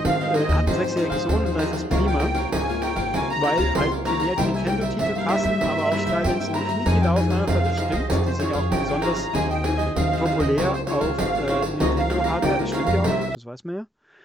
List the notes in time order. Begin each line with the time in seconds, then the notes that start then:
Already playing: G#3 C4 G#4 C5 D#5
0.05 G#2 D#3 F5, pandeiro
0.21 D#3 G#3 C4 G#4 C5 D#5, pandeiro
0.34 D#4 G#4 C5 D#5, pandeiro
0.48 D#2 G#4 C5 D#5, pandeiro
0.66 G#2 F3 C4 D#4 G#4 C5 F5, pandeiro
0.83 muted cavaquinho stroke, pandeiro
0.96 F3 C4 D#4 G#4 C5 F5, pandeiro
1.10 G#2 G#4 C5 F5, pandeiro
1.28 D#2 G#2, pandeiro
1.44 F3 C4 D#4 G#4 C5 F5, pandeiro
1.57 D#4 G#4 C5 F5, pandeiro
1.72 G#4 C5 F5, pandeiro
1.90 C#2 C#3 G#3 A#3 F4 A#4 C#5 F5, pandeiro
2.06 A#4 C#5 F5 G5, pandeiro
2.20 G#3 A#3 F4, muted cavaquinho stroke, pandeiro
2.35 A#4 C#5 F5, pandeiro
2.52 C#2 G#2 G#5, pandeiro
2.68 G#3 A#3 F4 A#4 C#5 F5, pandeiro
2.81 F4 A#4 C#5 F5 G5, pandeiro
2.96 G#1 A#3 C4 F4 A#4 C#5 F5, pandeiro
3.14 C#2 C#3 F4 A#4 C#5 F5 G#5, pandeiro
3.30 A#5, muted cavaquinho stroke, pandeiro
3.43 F4 A#4 C#5 F5, pandeiro
3.58 C#2 A#3 C4 F4 A#4 C#5 F5, pandeiro
3.75 C#2 C#3 C6, pandeiro
3.92 A#4 C#5 F5, pandeiro
4.05 A#3 C4 F4 A#4 C#5 F5 A#5, pandeiro
4.20 A#4 C#5 F5, pandeiro
4.37 C2 C3 G3 A#3 E4 A#4 C5 E5 G5, pandeiro
4.54 A#4 C5 E5 G#5, pandeiro
4.67 G3 A#3 E4 G5, muted cavaquinho stroke, pandeiro
4.81 A#4 C5 E5, pandeiro
4.99 C2 G2 E5, pandeiro
5.15 G3 A#3 E4 A#4 C5 E5 F5, pandeiro
5.29 E4 A#4 C5 E5, pandeiro
5.43 G2 A#4 C5 E5, pandeiro
5.61 G2 C3 G3 A#3 E4 A#4 C5 E5, pandeiro
5.78 muted cavaquinho stroke, pandeiro
5.91 G3 A#3 E4 A#4 C5 E5, pandeiro
6.05 C2 A#4 C5 E5, pandeiro
6.23 G2 G5, pandeiro
6.40 G3 A#3 E4 A#4 C5 E5, pandeiro
6.53 E4 A#4 C5 E5 A#5, pandeiro
6.67 A#4 C5 E5, pandeiro
6.85 F2 F3 C4 D#4 G#4 C5 F5 G#5, pandeiro
7.01 G#4 C5 F5 G5, pandeiro
7.15 C4 D#4 G#4 G#5, muted cavaquinho stroke, pandeiro
7.30 G#4 C5 F5, pandeiro
7.47 F2 C3 F5, pandeiro
7.64 C4 D#4 G#4 C5 F5, pandeiro
7.77 D#4 G#4 C5 F5, pandeiro
7.92 C2 G#4 C5 D#5 F5, pandeiro
8.09 F2 F3 C#4 F4 G#4 C#5 F5, pandeiro
8.25 C5, muted cavaquinho stroke, pandeiro
8.39 C#4 F4 G#4 C#5 F5, pandeiro
8.53 F2 G#4 C#5 F5, pandeiro
8.71 G#1 F3 G5, pandeiro
8.88 C#4 F4 G#4 C#5 F5, pandeiro
9.01 F4 G#4 C#5 F5 A#5, pandeiro
9.15 G#4 C#5 F5, pandeiro
9.32 D#2 D#3 C4 D#4 G#4 C5 D#5 G#5, pandeiro
9.50 G#4 C5 D#5 G5, pandeiro
9.63 C4 D#4 G#4 G#5, muted cavaquinho stroke, pandeiro
9.77 G#4 C5 D#5, pandeiro
9.96 D#2 D#3 F5, pandeiro
10.11 C4 D#4 G#4 C5 D#5, pandeiro
10.24 D#4 G#4 C5 D#5, pandeiro
10.39 D#2 G#4 C5 D#5, pandeiro
10.57 C#2 C#3 C4 F4 G#4 C5 C#5 F5, pandeiro
10.73 C5, muted cavaquinho stroke, pandeiro
10.86 F4 G#4 C5 C#5 F5, pandeiro
11.00 C#2 C5 C#5 F5, pandeiro
11.18 G#1 G#2 F5, pandeiro
11.34 C4 F4 G#4 C5 C#5 F5, pandeiro
11.48 F4 C5 C#5 F5, pandeiro
11.62 C5 C#5 F5, pandeiro
11.80 C#2 C#3 G#3 A#3 F4 G#4 C#5 D#5 F5 A#5, pandeiro
11.97 C#5 F5 A#5, pandeiro
12.10 G#3 A#3 F4, muted cavaquinho stroke, pandeiro
12.24 C#5 F5 A#5, pandeiro
12.42 C#2 C#3 G5, pandeiro
12.59 G#3 A#3 F4 C#5 F5 A#5, pandeiro
12.72 G#4 C#5 F5 A#5, pandeiro
12.87 F2 C#5 F5 A#5, pandeiro
13.04 C2 C3 G3 A#3 E4 A#4 C5 E5, pandeiro
13.21 muted cavaquinho stroke, pandeiro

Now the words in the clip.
äh, er hat einen sechsjährigen Sohn und da ist es prima, weil halt primär die Nintendo-Titel passen, aber auch Skylanders und Infinity laufen einfach, das stimmt. Die sind ja auch besonders populär auf äh, Nintendo-Hardware, das stimmt ja auch, das weiß man ja.